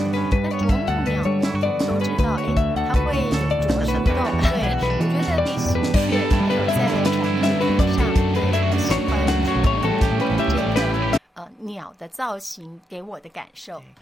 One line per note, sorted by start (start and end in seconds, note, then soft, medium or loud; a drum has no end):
0.00 0.23 G2 medium
0.00 0.30 G2 medium
0.00 0.29 D3 medium
0.00 0.31 B3 medium
0.00 0.37 F#4 soft
0.00 0.13 D5 medium
0.13 0.37 C#4 medium
0.13 0.31 B4 medium
0.13 snare soft
0.13 closed hi-hat soft
0.31 0.47 G2 medium
0.31 1.81 G2 medium
0.31 0.51 B4 medium
0.31 kick loud
0.31 closed hi-hat medium
0.51 0.63 B3 medium
0.51 0.70 C#5 medium
0.51 closed hi-hat soft
0.61 0.75 G2 medium
0.61 1.08 C#4 soft
0.69 1.25 D3 medium
0.69 0.88 E5 medium
0.69 kick medium
0.69 closed hi-hat medium
0.87 1.03 D2 medium
0.87 1.44 A4 medium
0.87 1.07 F#5 medium
0.87 closed hi-hat medium
1.06 1.22 D2 medium
1.06 1.25 B4 medium
1.06 closed hi-hat medium
1.23 2.17 D3 medium
1.23 1.48 G3 medium
1.23 1.63 C#5 medium
1.23 closed hi-hat medium
1.42 1.55 E4 medium
1.42 snare loud
1.42 closed hi-hat medium
1.54 1.68 G2 medium
1.54 2.20 F#4 medium
1.61 2.01 D5 medium
1.61 closed hi-hat medium
1.65 2.18 B3 medium
1.79 2.17 G2 medium
1.79 snare loud
1.79 closed hi-hat medium
1.91 2.06 G2 medium
2.00 2.18 C#4 medium
2.00 2.18 B4 medium
2.00 closed hi-hat medium
2.17 3.67 D2 medium
2.17 2.34 D2 medium
2.17 2.37 B4 medium
2.17 kick loud
2.17 closed hi-hat medium
2.37 2.96 F#4 medium
2.37 2.56 C#5 medium
2.37 closed hi-hat medium
2.48 2.69 D2 medium
2.57 4.07 D3 medium
2.57 2.76 E5 medium
2.57 kick loud
2.57 closed hi-hat medium
2.75 2.83 D2 medium
2.75 3.33 A4 soft
2.75 2.95 F#5 medium
2.75 closed hi-hat medium
2.94 3.09 C#2 medium
2.94 3.88 F#4 medium
2.94 3.13 B4 medium
2.94 kick medium
2.94 closed hi-hat medium
3.13 3.20 C#2 medium
3.13 4.07 A2 medium
3.13 3.50 C#5 medium
3.13 closed hi-hat medium
3.31 3.54 D2 medium
3.31 4.10 A4 medium
3.31 snare medium
3.31 closed hi-hat medium
3.50 3.88 D5 medium
3.50 closed hi-hat medium
3.59 3.66 D2 medium
3.68 3.97 B1 medium
3.68 4.06 D2 medium
3.68 snare loud
3.68 closed hi-hat medium
3.87 4.09 F#4 medium
3.87 4.06 B4 medium
3.87 snare soft
3.87 closed hi-hat medium
4.06 4.20 E2 medium
4.06 5.56 E2 medium
4.06 4.41 E3 medium
4.06 5.38 G3 medium
4.06 4.23 D4 medium
4.06 4.26 B4 loud
4.06 kick loud
4.06 closed hi-hat medium
4.10 4.63 F#4 medium
4.24 4.81 D4 medium
4.24 4.44 C#5 medium
4.24 snare soft
4.24 closed hi-hat soft
4.33 4.48 E2 medium
4.42 5.90 E3 medium
4.42 4.63 E5 medium
4.42 kick loud
4.42 closed hi-hat medium
4.61 4.76 B1 medium
4.61 4.73 E4 medium
4.61 4.81 F#5 medium
4.61 closed hi-hat medium
4.73 5.18 F#4 soft
4.81 4.96 B1 medium
4.81 4.90 B3 medium
4.81 5.01 B4 medium
4.81 snare soft
4.81 closed hi-hat medium
4.90 5.74 D4 soft
4.99 5.90 B2 medium
4.99 5.22 E3 medium
4.99 5.38 C#5 medium
4.99 closed hi-hat medium
5.19 5.91 F#4 medium
5.19 snare medium
5.27 5.42 E2 medium
5.38 7.80 G3 medium
5.38 5.75 D5 medium
5.46 snare medium
5.57 5.91 E2 medium
5.57 mid tom medium
5.66 5.80 E2 medium
5.66 floor tom medium
5.75 5.92 D4 medium
5.75 5.94 B4 medium
5.83 snare medium
5.94 6.08 G2 medium
5.94 7.41 G2 medium
5.94 6.31 G3 loud
5.94 6.30 B3 loud
5.94 6.14 D4 medium
5.94 6.12 G4 medium
5.94 6.10 B4 loud
5.94 6.12 D5 loud
5.94 kick loud
5.94 crash loud
6.12 6.19 G2 loud
6.12 6.31 D4 medium
6.12 6.32 G4 medium
6.12 6.49 A4 medium
6.12 6.69 A4 medium
6.12 6.33 B4 medium
6.12 closed hi-hat medium
6.30 6.38 G2 medium
6.30 6.50 B3 medium
6.30 6.51 D4 medium
6.30 6.69 E4 medium
6.30 6.49 G4 medium
6.30 6.49 B4 medium
6.30 kick loud
6.30 snare soft
6.30 closed hi-hat loud
6.40 6.47 G3 medium
6.50 6.85 D3 medium
6.50 6.88 G3 medium
6.50 6.67 B3 medium
6.50 6.69 D4 medium
6.50 6.69 G4 medium
6.50 6.68 B4 medium
6.50 6.70 B4 medium
6.50 closed hi-hat medium
6.58 6.65 G2 medium
6.68 6.88 B3 medium
6.68 6.88 D4 medium
6.68 7.06 E4 medium
6.68 6.87 G4 medium
6.68 6.85 B4 medium
6.68 6.88 E5 medium
6.68 snare soft
6.68 closed hi-hat medium
6.76 6.83 B2 medium
6.87 7.77 D3 medium
6.87 7.25 G3 medium
6.87 7.03 B3 medium
6.87 7.04 D4 medium
6.87 7.05 G4 medium
6.87 7.06 B4 medium
6.87 7.05 D5 medium
6.87 snare soft
6.87 closed hi-hat medium
6.95 7.53 G2 medium
7.05 7.40 B3 medium
7.05 7.24 D4 medium
7.05 7.24 E4 medium
7.05 7.23 G4 medium
7.05 7.43 B4 medium
7.05 7.22 B4 medium
7.05 snare loud
7.05 closed hi-hat medium
7.23 7.40 D4 medium
7.23 7.61 E4 medium
7.23 7.41 G4 medium
7.23 7.41 B4 medium
7.23 snare soft
7.23 closed hi-hat medium
7.40 7.77 G2 medium
7.40 7.77 G3 medium
7.40 7.77 B3 loud
7.40 7.60 D4 medium
7.40 7.59 G4 medium
7.40 7.58 B4 medium
7.40 7.61 E5 medium
7.40 snare loud
7.40 closed hi-hat medium
7.59 7.78 D4 medium
7.59 7.77 F#4 medium
7.59 7.78 G4 medium
7.59 7.77 B4 medium
7.59 7.79 B4 medium
7.59 snare soft
7.59 closed hi-hat medium
7.69 7.77 G2 medium
7.78 8.71 F#2 medium
7.78 7.93 F#2 medium
7.78 8.14 F#3 medium
7.78 7.99 A3 loud
7.78 7.98 D4 loud
7.78 7.96 F#4 loud
7.78 7.98 D5 loud
7.78 kick loud
7.78 closed hi-hat loud
7.97 8.05 C#2 loud
7.97 8.16 A3 medium
7.97 8.16 D4 medium
7.97 8.17 F#4 medium
7.97 8.36 A4 medium
7.97 kick medium
7.97 closed hi-hat medium
8.15 8.37 F#2 medium
8.15 8.34 F#3 medium
8.15 8.35 A3 medium
8.15 8.33 D4 medium
8.15 8.32 F#4 medium
8.15 kick loud
8.15 closed hi-hat loud
8.33 8.50 F#3 medium
8.33 8.53 A3 medium
8.33 8.53 D4 medium
8.33 8.53 F#4 medium
8.33 8.54 B4 medium
8.33 closed hi-hat medium
8.43 8.79 F#2 medium
8.52 8.72 F#3 medium
8.52 8.72 A3 medium
8.52 8.71 D4 medium
8.52 8.63 E4 medium
8.52 8.70 F#4 medium
8.52 8.73 E5 medium
8.52 closed hi-hat loud
8.63 9.08 F#4 medium
8.71 9.28 F#2 medium
8.71 8.88 F#3 medium
8.71 8.89 A3 medium
8.71 8.89 D4 medium
8.71 8.90 F#4 medium
8.71 8.91 D5 medium
8.71 closed hi-hat medium
8.89 8.97 A1 medium
8.89 9.25 F#3 medium
8.89 9.10 A3 medium
8.89 9.08 D4 medium
8.89 9.07 F#4 medium
8.89 9.28 C#5 medium
8.89 snare loud
8.89 closed hi-hat loud
9.08 9.44 C#2 loud
9.08 9.27 A3 medium
9.08 9.27 D4 medium
9.08 9.28 F#4 medium
9.08 9.46 F#4 medium
9.08 snare soft
9.08 closed hi-hat medium
9.26 9.63 F#2 medium
9.26 9.63 F#3 medium
9.26 9.47 A3 loud
9.26 9.45 D4 medium
9.26 9.43 F#4 medium
9.26 9.46 F#5 medium
9.26 snare loud
9.26 closed hi-hat loud
9.44 9.65 A3 medium
9.44 9.64 D4 medium
9.44 9.62 F#4 medium
9.44 9.63 F#4 medium
9.44 9.65 C#5 medium
9.44 snare soft
9.44 closed hi-hat medium
9.56 9.63 B1 medium
9.64 9.79 A1 medium
9.64 10.57 A2 medium
9.64 10.02 A2 loud
9.64 9.99 E3 medium
9.64 9.85 G3 loud
9.64 9.84 C#4 loud
9.64 9.82 G4 loud
9.64 9.84 C#5 loud
9.64 kick loud
9.64 closed hi-hat loud
9.83 9.90 A1 loud
9.83 10.01 G3 medium
9.83 10.03 C#4 medium
9.83 10.01 F#4 medium
9.83 10.02 G4 medium
9.83 10.21 A4 medium
9.83 closed hi-hat medium
10.00 10.09 A1 medium
10.00 10.22 E3 medium
10.00 10.21 G3 medium
10.00 10.21 C#4 medium
10.00 10.37 G4 medium
10.00 10.20 G4 medium
10.00 kick loud
10.00 snare soft
10.00 closed hi-hat loud
10.11 10.18 A2 medium
10.18 11.18 C#4 medium
10.18 10.40 C#4 medium
10.18 10.39 G4 medium
10.18 10.39 B4 medium
10.18 closed hi-hat medium
10.22 10.59 A2 medium
10.22 10.37 E3 medium
10.22 10.37 G3 medium
10.30 10.37 A1 medium
10.38 10.58 E3 medium
10.38 10.58 G3 medium
10.38 10.57 C#4 medium
10.38 10.75 G4 medium
10.38 10.56 G4 medium
10.38 10.58 E5 medium
10.38 closed hi-hat medium
10.48 10.55 C#2 loud
10.57 11.10 A2 medium
10.57 10.96 A2 medium
10.57 10.76 E3 medium
10.57 10.76 G3 medium
10.57 10.77 C#4 medium
10.57 10.78 G4 medium
10.57 10.76 D5 medium
10.57 closed hi-hat medium
10.67 11.18 A1 medium
10.76 11.13 E3 medium
10.76 10.97 G3 medium
10.76 10.96 C#4 medium
10.76 10.94 G4 medium
10.76 11.13 B4 medium
10.76 snare loud
10.76 closed hi-hat medium
10.94 11.15 C#4 medium
10.94 11.02 E4 medium
10.94 11.15 G4 medium
10.94 closed hi-hat medium
10.98 11.14 G3 medium
10.98 11.18 G4 soft
11.11 11.18 A2 medium
11.11 11.18 E5 medium
11.11 snare loud
11.11 closed hi-hat loud